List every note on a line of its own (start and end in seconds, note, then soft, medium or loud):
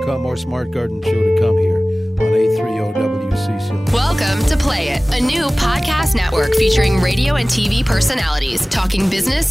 0.00 1.00 E2 medium
0.00 0.57 D3 medium
0.00 0.31 C5 medium
0.31 1.05 A4 medium
1.03 1.72 D2 medium
1.03 2.14 F#2 medium
1.03 1.81 A4 medium
2.17 2.55 D2 medium
2.17 3.28 A2 medium
2.17 2.57 A4 medium
2.55 2.93 E2 medium
2.55 2.95 F4 medium
2.93 3.32 F#2 medium
2.93 3.32 C4 medium
3.31 4.42 G2 medium
3.31 4.01 G2 medium
3.31 4.45 D3 medium
3.31 7.84 B3 soft
3.31 3.70 F4 loud
3.70 4.08 D4 medium
4.10 4.84 D4 loud
4.45 5.56 D2 medium
4.45 5.15 D3 medium
4.86 5.24 D4 soft
5.24 5.61 D4 medium
5.59 6.71 C#2 medium
5.59 6.29 G2 medium
5.59 5.99 F4 medium
5.99 6.36 G4 medium
6.36 6.74 A4 medium
6.73 7.84 B1 medium
6.73 7.43 D3 medium
6.73 7.52 G4 medium
7.88 8.09 A1 medium
7.88 8.09 D2 medium
7.88 8.09 D3 soft
7.88 8.09 F#3 soft
7.88 8.09 A3 soft
7.88 8.09 D4 soft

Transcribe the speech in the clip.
come, more Smart Garden show to come here on 830 WCCO. Welcome to Play It, a new podcast network featuring radio and TV personalities talking business,